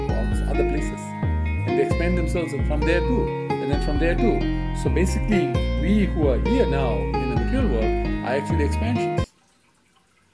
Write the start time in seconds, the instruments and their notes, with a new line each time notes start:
0.09 808-style bass G#1, clean electric guitar G#2, steel-string acoustic guitar F#4
0.31 808-style bass G#1, clean electric guitar D#3
0.54 clean electric guitar D#4, steel-string acoustic guitar F4
0.77 808-style bass F#1, clean electric guitar G#3, steel-string acoustic guitar D#4
1.23 808-style bass D#2, clean electric guitar D#3
1.46 clean electric guitar D#4
1.57 808-style bass G#2
1.68 clean electric guitar D#3, steel-string acoustic guitar F4
1.91 808-style bass A#1, clean electric guitar A#2, steel-string acoustic guitar C5
2.13 clean electric guitar C#3
2.36 clean electric guitar C#4
2.59 808-style bass A#1, clean electric guitar F3
2.82 steel-string acoustic guitar A#4
3.04 clean electric guitar C#3
3.27 clean electric guitar C#4
3.50 clean electric guitar C#3, steel-string acoustic guitar G#4
3.72 808-style bass F1, clean electric guitar F2, steel-string acoustic guitar F#4
3.95 808-style bass F1, clean electric guitar C3
4.18 clean electric guitar C4, steel-string acoustic guitar F4
4.41 clean electric guitar F3, steel-string acoustic guitar D#4
4.86 808-style bass C2, clean electric guitar C3
5.09 clean electric guitar C4
5.20 808-style bass D#1
5.32 clean electric guitar C3, steel-string acoustic guitar F4
5.54 808-style bass A#1, clean electric guitar A#2, steel-string acoustic guitar C5
5.77 clean electric guitar C#3
5.99 clean electric guitar C#4
6.22 808-style bass A#1, clean electric guitar F3
6.45 steel-string acoustic guitar A#4
6.68 clean electric guitar C#3
6.91 clean electric guitar C#4
7.14 clean electric guitar C#3, steel-string acoustic guitar G#4
7.36 808-style bass G#1, clean electric guitar G#2, steel-string acoustic guitar F#4
7.59 808-style bass G#1, clean electric guitar D#3
7.81 clean electric guitar D#4, steel-string acoustic guitar F4
8.05 808-style bass F#1, clean electric guitar G#3, steel-string acoustic guitar D#4
8.50 808-style bass D#2, clean electric guitar D#3
8.73 clean electric guitar D#4
8.84 808-style bass G#2
8.95 clean electric guitar D#3, steel-string acoustic guitar F4
9.18 808-style bass A#1, clean electric guitar A#2, steel-string acoustic guitar C5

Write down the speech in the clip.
to other places, and they expand themselves from there too, and then from there too. So basically, we who are here now in the material world are actually expansions